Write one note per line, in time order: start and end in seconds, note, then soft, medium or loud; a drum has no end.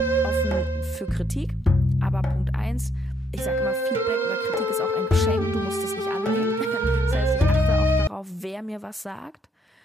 0.00 0.91 D#2 medium
0.00 1.05 C4 medium
0.00 1.08 C5 medium
0.23 darbuka ka soft
0.51 darbuka tek medium
1.08 1.57 A1 medium
1.08 darbuka ka soft
1.66 3.61 C2 medium
1.66 darbuka dum medium
2.24 darbuka tek medium
3.38 3.97 C4 medium
3.38 3.97 C5 medium
3.38 5.07 C5 medium
3.95 5.11 A#3 medium
3.95 4.54 A#4 medium
4.53 5.09 A4 medium
4.53 darbuka tek medium
5.10 5.60 D#2 medium
5.10 6.25 A3 medium
5.10 5.39 A4 medium
5.10 5.40 A4 medium
5.10 darbuka dum medium
5.38 5.95 G4 medium
5.38 6.22 G4 medium
5.38 darbuka ka soft
5.96 6.01 A4 medium
5.96 darbuka ka soft
6.00 6.25 G4 medium
6.24 6.34 A3 medium
6.24 6.55 A4 medium
6.24 darbuka tek medium
6.36 6.41 A3 soft
6.43 6.49 A3 medium
6.50 6.56 A3 soft
6.50 7.13 A#4 medium
6.55 6.64 A3 soft
6.55 7.12 A#4 medium
6.65 6.70 A3 soft
6.71 6.78 A3 soft
6.80 7.32 C2 medium
6.80 6.86 A3 soft
6.87 6.93 A3 medium
6.94 7.01 A3 soft
7.11 7.40 C4 medium
7.11 7.41 C5 medium
7.40 8.07 C2 medium
7.40 7.47 D#4 medium
7.40 8.07 D#5 medium
7.40 darbuka dum medium
7.48 7.54 D4 medium
7.54 8.07 D#4 medium